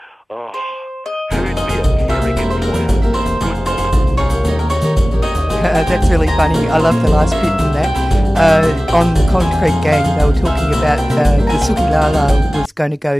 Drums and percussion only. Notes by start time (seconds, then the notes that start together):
1.31 pandeiro, shaker, surdo
1.46 pandeiro, shaker
1.57 pandeiro, shaker
1.69 pandeiro, shaker
1.84 pandeiro, shaker, surdo
1.99 pandeiro, shaker
2.10 pandeiro
2.22 pandeiro, shaker
2.37 pandeiro, shaker, surdo
2.51 pandeiro, shaker
2.62 pandeiro
2.74 pandeiro, shaker
2.89 pandeiro, shaker, surdo
3.03 pandeiro, shaker
3.14 pandeiro
3.26 pandeiro, shaker
3.41 pandeiro, shaker, surdo
3.55 pandeiro, shaker
3.66 pandeiro, shaker
3.78 pandeiro, shaker
3.93 pandeiro, shaker, surdo
4.07 pandeiro, shaker
4.18 pandeiro, surdo
4.30 pandeiro, shaker
4.45 pandeiro, shaker, surdo
4.59 pandeiro, shaker
4.70 pandeiro, shaker
4.82 pandeiro, shaker
4.97 pandeiro, shaker, surdo
5.11 pandeiro, shaker
5.23 pandeiro
5.35 pandeiro, shaker
5.50 pandeiro, shaker, surdo
5.64 pandeiro, shaker
5.75 pandeiro, shaker
5.87 pandeiro, shaker
6.02 pandeiro, shaker, surdo
6.17 pandeiro, shaker
6.27 pandeiro, shaker, surdo
6.39 pandeiro, shaker
6.54 pandeiro, shaker, surdo
6.69 pandeiro, shaker
6.79 pandeiro
6.91 pandeiro, shaker
7.07 pandeiro, shaker, surdo
7.21 pandeiro, shaker
7.32 pandeiro
7.43 pandeiro, shaker
7.59 pandeiro, shaker, surdo
7.72 pandeiro, shaker
7.83 pandeiro
7.96 pandeiro, shaker
8.11 pandeiro, shaker, surdo
8.25 pandeiro, shaker
8.36 pandeiro, shaker
8.48 pandeiro, shaker
8.63 pandeiro, shaker, surdo
8.77 pandeiro, shaker
8.89 pandeiro
9.01 pandeiro, shaker
9.15 pandeiro, shaker, surdo
9.30 pandeiro, shaker
9.40 pandeiro, shaker
9.52 pandeiro, shaker
9.67 pandeiro, shaker, surdo
9.81 pandeiro, shaker
9.93 pandeiro, shaker
10.04 pandeiro, shaker
10.20 pandeiro, shaker, surdo
10.34 pandeiro, shaker
10.45 pandeiro, shaker
10.57 pandeiro, shaker
10.73 pandeiro, shaker, surdo
10.87 pandeiro, shaker
10.98 pandeiro, shaker
11.10 pandeiro, shaker
11.25 pandeiro, shaker, surdo
11.39 pandeiro, shaker
11.50 pandeiro
11.62 pandeiro, shaker
11.77 pandeiro, shaker, surdo
11.91 pandeiro, shaker
12.01 pandeiro
12.13 pandeiro, shaker
12.28 pandeiro, shaker, surdo
12.42 pandeiro, shaker
12.53 pandeiro